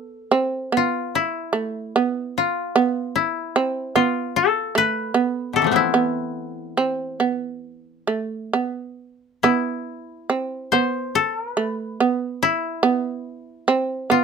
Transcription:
0.00 0.33 B3 medium
0.00 1.19 A4 medium
0.31 0.74 C4 medium
0.72 1.52 B3 medium
0.77 1.21 F4 medium
1.15 2.44 E4 medium
1.53 1.95 A3 medium
1.96 2.74 B3 medium
2.38 3.22 F4 medium
2.76 3.56 B3 medium
3.16 4.02 E4 medium
3.56 3.97 C4 medium
3.96 4.75 B3 medium
3.96 5.68 F4 medium
4.36 5.56 A4 medium
4.75 5.14 A3 medium
4.75 5.63 B4 medium
5.14 5.93 B3 medium
5.53 5.70 B2 soft
5.53 5.77 C3 soft
5.53 7.46 A4 medium
5.62 9.00 E3 soft
5.62 5.82 F3 soft
5.67 8.55 A3 soft
5.71 8.41 B3 soft
5.71 8.32 C4 soft
5.76 8.49 E4 medium
5.94 6.78 B3 medium
6.77 7.21 C4 medium
7.20 8.07 B3 soft
8.07 8.53 A3 soft
8.53 9.43 B3 soft
9.43 10.30 B3 medium
9.43 11.70 E4 medium
10.30 10.72 C4 medium
10.72 11.56 B3 medium
10.72 11.21 C5 medium
11.15 11.38 A4 medium
11.38 11.52 A#4 medium
11.52 12.93 B4 medium
11.57 12.00 A3 medium
12.00 12.82 B3 medium
12.43 14.17 E4 medium
12.83 13.67 B3 medium
13.68 14.09 C4 medium
14.10 14.23 B3 medium
14.10 14.23 F4 medium

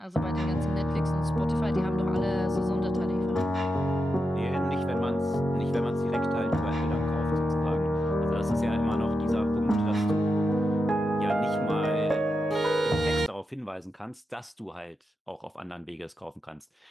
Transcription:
0.16 3.32 D#2 soft
0.55 2.12 A#2 soft
0.96 2.52 D#3 soft
1.36 2.92 A#3 soft
1.76 2.54 F#3 soft
2.16 3.32 A#2 soft
2.55 3.33 F#3 soft
2.96 3.34 A#3 soft
3.35 6.49 F#2 medium
3.75 5.30 C#3 soft
4.14 5.69 F#3 soft
4.54 6.09 C#4 soft
4.94 5.72 A#3 soft
5.33 6.49 C#3 soft
5.74 6.51 A#3 soft
6.13 6.52 C#4 soft
6.53 9.65 D#2 medium
6.93 8.46 A#2 soft
7.32 8.86 D#3 soft
7.72 9.26 A#3 soft
8.10 8.88 G3 soft
8.49 9.65 A#2 soft
8.90 9.67 G3 soft
9.29 9.68 A#3 soft
9.69 12.87 G#2 medium
10.09 11.66 D#3 soft
10.49 12.06 B3 soft
10.89 12.47 G#4 soft
10.89 11.26 G#5 soft
11.30 12.09 D#4 soft
11.30 11.80 F5 medium
11.69 12.87 D#3 soft
11.83 12.08 D#5 medium
12.10 12.89 D#4 soft
12.10 12.61 C#5 medium
12.51 12.90 G#4 soft
12.51 13.26 A#4 medium
12.64 12.89 B4 medium
12.92 13.26 D#2 medium

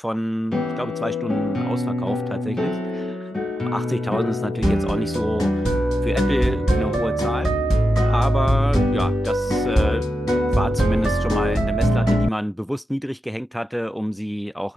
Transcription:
0.52 1.52 E3 medium
0.52 1.25 B3 medium
0.52 1.25 C#4 soft
0.52 1.25 G4 medium
1.29 2.02 B3 medium
1.29 2.02 C#4 medium
1.29 2.02 G4 medium
1.55 2.55 B2 medium
2.06 2.39 B3 soft
2.06 2.39 C#4 soft
2.06 2.39 G4 medium
2.57 3.34 F#3 medium
2.57 3.08 C4 medium
2.57 3.08 E4 medium
2.57 3.09 A4 medium
3.34 4.07 A3 medium
3.34 4.07 D#4 soft
3.34 4.08 F#4 medium
3.60 4.60 B2 medium
4.11 4.44 A3 soft
4.11 4.44 D#4 soft
4.11 4.44 F#4 medium
4.62 4.86 E2 medium
4.62 5.63 E3 medium
4.62 5.36 G3 medium
4.62 5.36 D4 medium
4.62 5.16 G4 medium
4.62 kick medium
4.62 cross-stick medium
4.62 closed hi-hat soft
4.88 5.61 E2 medium
4.88 closed hi-hat soft
5.14 5.65 B4 medium
5.14 closed hi-hat soft
5.40 6.13 G3 medium
5.40 6.13 D4 medium
5.40 6.13 F#4 medium
5.40 cross-stick medium
5.40 closed hi-hat soft
5.65 6.38 B1 medium
5.65 6.65 B2 medium
5.65 6.16 B4 medium
5.65 kick medium
5.65 closed hi-hat soft
5.91 closed hi-hat soft
6.17 6.66 G3 medium
6.17 6.66 D4 medium
6.17 6.66 F#4 medium
6.17 6.70 B4 medium
6.17 cross-stick medium
6.17 closed hi-hat soft
6.42 6.66 E2 medium
6.42 kick medium
6.42 closed hi-hat soft
6.67 6.91 D2 medium
6.67 7.68 D3 medium
6.67 7.15 C4 medium
6.67 7.16 D#4 medium
6.67 7.16 F#4 medium
6.67 6.95 C5 medium
6.67 kick medium
6.67 closed hi-hat soft
6.93 7.67 D2 medium
6.93 7.46 D5 medium
6.93 closed hi-hat soft
7.19 7.92 C4 medium
7.19 7.93 D#4 medium
7.19 7.93 F#4 medium
7.19 cross-stick medium
7.19 closed hi-hat soft
7.45 7.95 D#5 loud
7.45 kick soft
7.45 closed hi-hat soft
7.70 8.43 A1 medium
7.70 8.71 A2 medium
7.70 kick medium
7.70 closed hi-hat soft
7.96 8.69 C4 medium
7.96 8.70 D#4 medium
7.96 8.70 F#4 medium
7.96 8.44 D#5 medium
7.96 cross-stick medium
7.96 closed hi-hat soft
8.22 closed hi-hat soft
8.47 8.71 A1 medium
8.47 kick medium
8.47 closed hi-hat soft
8.73 8.97 G1 medium
8.73 9.74 G3 medium
8.73 9.46 B3 medium
8.73 9.47 D4 medium
8.73 9.22 G4 medium
8.73 kick medium
8.73 cross-stick soft
8.73 closed hi-hat soft
8.99 9.72 G1 medium
8.99 closed hi-hat soft
9.25 9.74 B4 medium
9.25 closed hi-hat soft
9.50 10.23 B3 medium
9.50 10.23 D4 medium
9.50 10.23 F#4 medium
9.50 cross-stick medium
9.50 closed hi-hat soft
9.76 10.49 D2 medium
9.76 10.76 D3 medium
9.76 10.28 B4 medium
9.76 kick medium
9.76 closed hi-hat soft
10.02 closed hi-hat soft
10.27 10.76 B3 medium
10.27 10.76 D4 soft
10.27 10.77 F#4 medium
10.27 10.81 B4 medium
10.27 cross-stick medium
10.27 closed hi-hat soft
10.53 10.77 G1 medium
10.53 kick medium
10.53 closed hi-hat soft
10.78 11.02 F1 medium
10.78 11.78 F3 medium
10.78 11.25 C4 medium
10.78 11.26 D#4 medium
10.78 11.26 G#4 medium
10.78 11.05 C5 medium
10.78 kick medium
10.78 closed hi-hat soft
11.04 11.77 F1 medium
11.04 11.52 D5 medium
11.04 closed hi-hat soft
11.30 11.64 C4 medium
11.30 11.64 D#4 medium
11.30 11.65 G#4 medium
11.30 cross-stick medium
11.30 closed hi-hat soft
11.55 12.06 E5 medium
11.55 kick soft
11.55 closed hi-hat soft
11.81 12.29 A#1 medium
11.81 12.29 A#2 medium
11.81 11.96 G#3 medium
11.81 11.96 C4 soft
11.81 11.96 D4 medium
11.81 kick medium
11.81 closed hi-hat soft
12.06 12.29 G#3 medium
12.06 12.29 C4 medium
12.06 12.29 D4 medium
12.06 12.29 E5 medium
12.06 cross-stick medium
12.06 closed hi-hat soft

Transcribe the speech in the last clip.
von, ich glaube, zwei Stunden ausverkauft tatsächlich. 80.000 ist natürlich jetzt auch nicht so für Apple eine hohe Zahl. Aber ja, das äh, war zumindest schon mal eine Messlatte, die man bewusst niedrig gehängt hatte, um sie auch